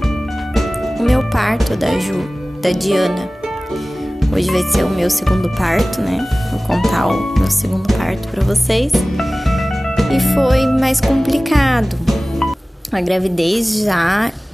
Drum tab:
HH |----p-------p---|----------------|----p-------p---|----p-------p---|
SD |o-o-o-ooo-o-o-oo|----------------|ooo-o-ooo-o-o-oo|ooooo-o-o-o-o-o-|
BD |o---o---o---o---|----------------|o---o---o---o---|o---o---o---o---|

HH |----p-------p---|----p-------p---|
SD |ooo-o-o-o-o-o-o-|ooo-o-o-o-o-o-oo|
BD |o---o---o---o---|o---o---o---o---|